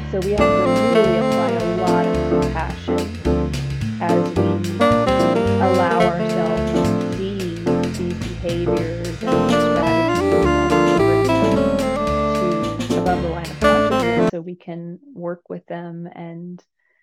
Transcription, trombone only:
0.36 A3
0.64 A3
0.90 F3
1.16 A3
1.45 G3
1.56 F3
1.74 F3
4.80 A#3
5.05 G3
5.32 G3
5.59 G3
5.87 G3
5.98 F3
6.14 F3
9.22 A3
9.49 A#3
9.76 A#3
10.04 D4
10.15 D4
10.42 D4
10.69 D4
10.96 E4
11.24 C4
11.51 A3
11.78 A3
11.96 A3
13.62 A3
13.89 A3
13.99 F3
14.16 F3
14.25 F3

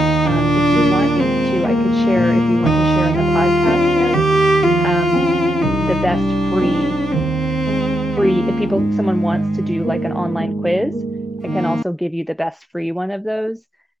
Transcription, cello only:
Already playing: D#4
0.27 D4
1.21 C4
1.66 A#3
2.66 D#4
3.16 F4
4.14 G4
4.63 F4
5.62 D#4
6.11 D4
7.12 C4
8.19 A#3
8.75 G#3
11.45 A#3

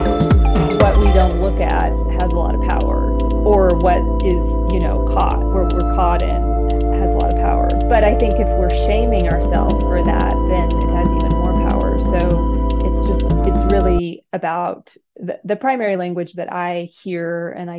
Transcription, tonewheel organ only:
0.05 D4 F4 A4 D5 F5
0.80 D4 F4 A4 F5
0.95 D4 F4 A4 D5 G5
1.30 D4 G4 B4 C5 E5
2.05 D4 G4 B4 C5 E5
2.55 D4 G4 B4 C5 E5
3.30 D4 G4 B4 C5 E5
4.05 D4 G4 B4 C5 E5
5.30 D4 F4 A4 D5 F5
6.06 D4 F4 A4 D5 F5
6.56 D4 F4 A4 D5 F5
7.31 D4 F4 A4 D5 F5
8.06 D4 F4 A4 D5 F5
9.31 D4 G4 B4 C5 E5
10.06 D4 G4 B4 C5 E5
10.56 D4 G4 B4 C5 E5
11.31 D4 G4 B4 C5 E5
12.06 D4 G4 B4 C5 E5
13.30 D4 F4 A4 D5 F5

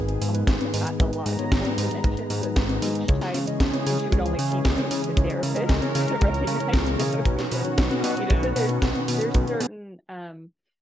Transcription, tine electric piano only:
Already playing: G#2 B3 D#4 G#4 B4
0.34 G#2 B3 D#4 G#4 B4
0.61 G#2 B3 D#4 G#4 B4
1.00 G#2 B3 D#4 G#4 B4
1.39 G#2 B3 D#4 G#4 C#5
1.65 G#2 B3 D#4 G#4 B4
2.04 G#2 B3 D#4 G#4 B4
2.43 G#2 B3 D#4 G#4 B4
2.69 G#2 B3 D#4 G#4 B4
3.08 C#3 C#4 E4 G#4 C#5
3.47 C#3 C#4 E4 G#4 D#5
3.73 C#3 C#4 E4 G#4 C#5
4.13 C#3 C#4 E4 G#4 C#5
4.52 C#3 C#4 E4 G#4 C#5
4.78 C#3 C#4 E4 G#4 C#5
5.17 C#3 C#4 E4 G#4 C#5
5.56 C#3 C#4 E4 G#4 D#5
5.82 C#3 C#4 E4 G#4 C#5
6.21 C#3 C#4 E4 G#4 C#5
6.60 C#3 C#4 E4 G#4 C#5
6.86 C#3 C#4 E4 G#4 C#5
7.00 B2 C#4 E4 G#4 C#5
7.26 B2 C#4 D#4 F#4 B4
7.65 B2 C#4 D#4 F#4 C#5
7.91 B2 C#4 D#4 F#4 B4
8.30 B2 C#4 D#4 F#4 B4
8.69 B2 C#4 D#4 F#4 B4
8.95 B2 C#4 D#4 F#4 B4
9.34 B2 C#4 D#4 F#4 B4

